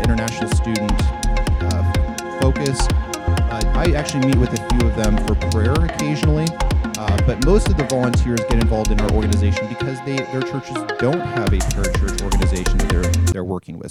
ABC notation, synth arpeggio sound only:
X:1
M:4/4
L:1/16
Q:"Swing 16ths" 1/4=126
K:Fm
V:1 name="Synth arpeggio sound"
z c z F z2 c z F z2 c z F z2 | c z F z2 c z F z2 E z f F z C | F z2 c z F z2 c z F z2 c z F | z2 c z F z2 c z F z2 c z F z |
z c z F z2 c z F z2 c z F z2 | c z F z2 c z F z2 E A F F z F | F z2 c z F z2 c z F z2 c z F |]